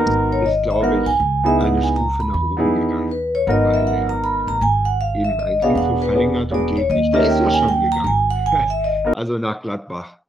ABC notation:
X:1
M:3/4
L:1/8
Q:"Swing" 1/4=158
K:G#m
V:1 name="Vibraphone"
a c d e f g- | g e f g a b- | b2 z2 B c | d e f a b a |
g f ^e =e d ^e | f B z2 =d c | d e =g ^g =g a | g f g e d2 |]
V:2 name="Upright piano"
[B,DFA]2 z2 [B,DFA] z | z [B,DEG]3 z2 | z [B,DEG]3 z2 | [B,DFA]4- [B,DFA] z |
z4 z [B,=DFG]- | [B,=DFG]2 [B,DFG] z [B,DFG] z | z [CD=GA]3 z2 | z4 z [B,DFA] |]
V:3 name="Upright bass" clef=bass
G,,,4- G,,, B,,, | C,,6 | E,,6 | G,,,4- G,,, =A,,, |
G,,,6 | E,,,6 | D,,6 | G,,,6 |]